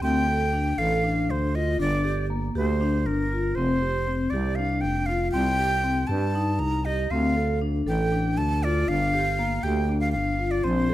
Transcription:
0.01 fm bass D2, vibraphone C4, flute G5
0.28 vibraphone A4
0.53 vibraphone D4
0.78 fm bass A1, vibraphone A4, flute F5
1.04 vibraphone D4
1.29 fm bass D2, flute C5
1.54 vibraphone F4, flute D#5
1.79 fm bass G1, vibraphone D4, flute D5
2.04 vibraphone G4
2.30 vibraphone A#3
2.55 fm bass D2, vibraphone G4, flute C5
2.81 vibraphone D4
3.05 fm bass G1, flute A#4
3.32 vibraphone F4
3.55 fm bass F1, vibraphone C4, flute C5
3.82 vibraphone G4
4.08 vibraphone C4
4.30 fm bass C2, vibraphone G4, flute D5
4.55 vibraphone D4, flute F5
4.81 fm bass F1, flute G5
5.06 vibraphone F4, flute F5
5.31 fm bass C2, vibraphone C4, flute G5
5.59 vibraphone G4
5.84 vibraphone C4
6.07 fm bass G2, vibraphone G4, flute A5
6.35 vibraphone D#4
6.59 fm bass C2, flute A#5
6.85 vibraphone G4, flute D#5
7.11 fm bass D2, vibraphone C4, flute F5
7.37 vibraphone A4
7.61 vibraphone D4
7.86 fm bass A1, vibraphone A4, flute G5
8.12 vibraphone D4
8.37 fm bass D2, flute A5
8.63 vibraphone F4, flute D5
8.88 fm bass G1, vibraphone D4, flute F5
9.14 vibraphone G4
9.39 vibraphone A#3
9.63 fm bass D2, vibraphone G4, flute G5
9.89 vibraphone D4
10.01 flute F5
10.12 fm bass G1, flute F5
10.39 vibraphone F4
10.51 flute D5
10.64 fm bass A#1, vibraphone C4, flute C5
10.89 vibraphone A4

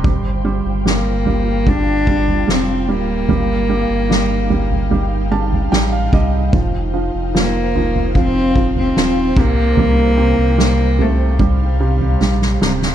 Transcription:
Already playing: ambient pad G5
0.04 sub bass G1, felt piano G3, ambient pad F4 F5, kick, floor tom
0.45 felt piano G3
0.65 sub bass G1
0.86 felt piano G3, cello A#3, snare
1.26 felt piano G3, floor tom
1.67 felt piano G3, cello D4, kick, floor tom
2.07 felt piano G3, kick
2.28 floor tom
2.48 sub bass F1, felt piano G3, cello C4, snare
2.88 sub bass D1, felt piano G3, cello A#3
3.28 sub bass G1, felt piano G3, ambient pad D#4, floor tom
3.69 felt piano G3
3.89 sub bass G1
4.10 felt piano G3, snare
4.50 felt piano G3, floor tom
4.71 floor tom
4.91 felt piano G3, floor tom
5.31 felt piano G3 A5
5.52 floor tom
5.72 sub bass A1, felt piano G3 G5, snare
5.92 felt piano F5
6.13 sub bass C2, felt piano G3 D#5, kick
6.53 sub bass F1, felt piano F3, ambient pad C5 F5, kick, floor tom
6.94 felt piano F3
7.14 sub bass F1
7.34 felt piano F3, cello A#3, snare
7.75 felt piano F3, floor tom
7.95 floor tom
8.15 felt piano F3, cello C4, kick, floor tom
8.56 felt piano F3, kick
8.76 cello C4, floor tom
8.96 sub bass D#1, felt piano F3, snare
9.36 sub bass C2, felt piano C3, cello A#3, ambient pad G5, kick, crash
9.77 sub bass C2, felt piano G3, floor tom
10.17 felt piano C3
10.38 sub bass C2
10.58 felt piano G3, snare
10.98 felt piano C3, cello A3, ambient pad F5, floor tom
11.39 felt piano G3, cello G3, kick, floor tom
11.80 felt piano C3
12.00 floor tom
12.20 sub bass A#1, felt piano G3, snare
12.42 snare
12.61 sub bass D1, felt piano C3, snare
12.82 snare

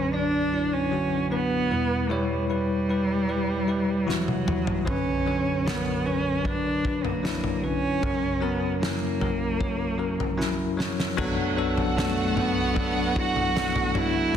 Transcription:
Already playing: tine electric piano B1 F#2 D3 F#3 D4 B4, cello C#4
0.12 tine electric piano F#3 D4 D5, cello D4
0.52 tine electric piano F#3 D4 E4
0.73 cello C#4
0.91 tine electric piano D3 F#3 F#4
1.30 tine electric piano F#3 D4 B4, cello B3
1.71 tine electric piano E2 B2 G3 E4 B4
2.09 tine electric piano G3 E4 C#5, cello G3
2.49 tine electric piano G3 E4 B4, cello G3
2.89 tine electric piano G3 E4 B4
3.28 tine electric piano G3 E4 B4
3.67 tine electric piano G3 E4 B4
4.07 tine electric piano E3 E4 F#4, cello F#3, snare
4.28 high tom
4.46 tine electric piano E3 E4 F#4, mid tom
4.67 floor tom
4.85 tine electric piano B1 F#2 D3 F#3 B4, cello C#4, kick, floor tom
5.26 tine electric piano D3 F#3 C#5
5.65 tine electric piano F#3 D4 A#4, cello B3, snare
6.04 tine electric piano D3 F#3 B4, cello C#4
6.44 tine electric piano F#3 D4 B4, cello D4, kick, floor tom
6.83 tine electric piano F#3 D4 B4, kick
7.05 cello A#3, floor tom
7.23 tine electric piano F#3 D4 E4, snare
7.44 floor tom
7.62 tine electric piano D3 F#3 B4, cello C#4
8.01 tine electric piano F#2 C#3 F#3 C#4 A#4, kick, floor tom
8.41 tine electric piano F#3 C#4 A#4, cello B3
8.80 tine electric piano F#3 C#4 E4, cello A#3, snare
9.19 tine electric piano F#3 C#4 A#4, floor tom
9.59 tine electric piano F#3 C#4 C#5, kick, floor tom
9.98 tine electric piano F#3 C#4 A#4
10.20 floor tom
10.37 tine electric piano F#3 C#4 E4, snare
10.77 tine electric piano F#3 C#4 C#5, snare
11.00 snare
11.17 tine electric piano B1 F#2 F#3 B3 D4 A4, clean electric guitar B2 F#3 A3 D4 F#4, violin section F#4 F#5, kick, floor tom, crash
11.57 tine electric piano F#3 B3 D4 A4, clean electric guitar D4 F#4
11.61 clean electric guitar A3
11.77 floor tom
11.96 clean electric guitar B2 F#3 A3 D4 F#4, tine electric piano F#3 B3 D4 A4, snare
12.01 cello A3
12.35 tine electric piano F#3 B3 D4 A4, clean electric guitar D4 F#4, floor tom
12.40 clean electric guitar A3, cello B3
12.74 tine electric piano F#3 B3 D4 A4, clean electric guitar F#3 A3, kick, floor tom
12.78 clean electric guitar D4 F#4
13.14 tine electric piano F#3 B3 D4 E4, kick
13.18 cello F#4
13.36 floor tom
13.54 clean electric guitar B2 F#3 A3 D4 F#4, tine electric piano F#3 B3 D4 A4, snare
13.76 floor tom
13.94 tine electric piano F#3 B3 D4 F#4, clean electric guitar A3 D4 F#4, cello E4, floor tom

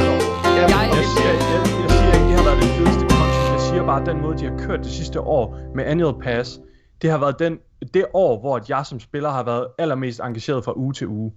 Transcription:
Already playing: upright bass F2, steel-string acoustic guitar E3 G3 C4 E4, cuban tres C4
0.20 muted steel-string acoustic guitar stroke, cowbell, high conga, low agogo, long guiro, maracas
0.44 steel-string acoustic guitar G3 C4 F4, cuban tres F4, high conga, low agogo
0.68 upright bass A1, steel-string acoustic guitar F3 G3 C4 F4, cuban tres G4, cowbell, high conga, low timbale, low agogo, short guiro, maracas
0.92 cuban tres C5, high conga, short guiro, maracas
1.16 steel-string acoustic guitar E3 G3 C4 E4, cowbell, high conga, low agogo, long guiro, maracas
1.40 cuban tres E4, high conga, maracas
1.65 cuban tres C5, cowbell, high conga, low timbale, low agogo, short guiro, maracas
1.88 upright bass F1, steel-string acoustic guitar G3 C4 E4, cuban tres F4, cowbell, high conga, short guiro, maracas
2.13 muted steel-string acoustic guitar stroke, cowbell, high conga, low conga, high timbale, low agogo, long guiro, maracas
2.37 steel-string acoustic guitar G3 C4 F4, cuban tres C5, high conga, high timbale, low agogo
2.61 upright bass C2, steel-string acoustic guitar F3 G3 C4 F4, cuban tres G4, cowbell, high bongo, high conga, low timbale, short guiro, maracas
2.85 low bongo, high conga, low timbale, low agogo, short guiro, maracas
3.09 upright bass C2, steel-string acoustic guitar C3 E3 G3 C4 E4, cuban tres C4 G4 C5, low bongo, low conga, low timbale, long guiro, maracas

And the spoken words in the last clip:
andre år. Ja, men, Jeg- Jeg siger, jeg, jeg siger ikke, det har været det fedeste content. Jeg siger bare, at den måde, de har kørt det sidste år med Annual Pass, det har været den, det år, hvor jeg som spiller har været allermest engageret fra uge til uge.